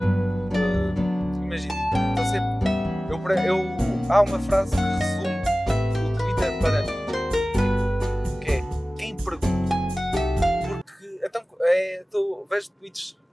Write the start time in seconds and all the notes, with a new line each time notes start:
Already playing: F#3 B3 D4 B4
0.02 G1 G2
0.50 F#3 B3 D4 D5
0.74 D2
0.96 D2 D3 F#3 B3 D4
1.21 D2
1.70 A5
1.92 A1 A2 G3 B3 C#4 G5
2.17 F#5
2.61 E2 G3 B3 C#4
2.66 E5
2.85 E2 E3
3.08 E2
3.33 G3 B3 C#4
3.37 F#5
3.78 B1 B2 D#3 A#3 C#4, kick, closed hi-hat, shaker
4.02 closed hi-hat, shaker
4.26 D#3 A#3 C#4, cross-stick, closed hi-hat, shaker
4.49 F#2, kick, closed hi-hat, shaker
4.71 F#2 D#3 A#3 C#4, kick, cross-stick, closed hi-hat, shaker
4.77 F#5
4.96 F#2, closed hi-hat, shaker
5.01 D#5
5.20 closed hi-hat
5.24 C#5
5.43 F5, kick, closed hi-hat, shaker
5.66 A1 A3 C4 G4 B4 E5, kick, cross-stick, closed hi-hat, shaker
5.90 closed hi-hat, shaker
5.95 G4
6.14 closed hi-hat
6.19 B4
6.37 E2 C4 F#4 A#4, kick, cross-stick, closed hi-hat, shaker
6.42 E5
6.60 G#1 G#3, kick, closed hi-hat, shaker
6.65 D#5
6.84 D#2 D5, closed hi-hat, shaker
7.07 C4 F#4 A#4, cross-stick, closed hi-hat
7.13 C5
7.31 A#4, kick, closed hi-hat, shaker
7.54 G1 G3 B3 F#4 A4, kick, closed hi-hat, shaker
7.58 B4
7.77 closed hi-hat, shaker
8.00 B3 F#4 A4, cross-stick, closed hi-hat, shaker
8.25 D2, kick, closed hi-hat, shaker
8.47 D2 D3 B3 F#4 A4, kick, cross-stick, closed hi-hat, shaker
8.71 D2, closed hi-hat, shaker
8.96 closed hi-hat
9.19 kick, closed hi-hat, shaker
9.42 F#1 F#3 C4 E4 A4, kick, cross-stick, closed hi-hat, shaker
9.66 closed hi-hat, shaker
9.71 G#5
9.89 closed hi-hat, shaker
9.97 F#5
10.13 C2 D#4 G4 A4 E5, cross-stick, closed hi-hat, shaker
10.36 F1 F3, kick, closed hi-hat, shaker
10.42 F5
10.60 C2 A4, closed hi-hat, shaker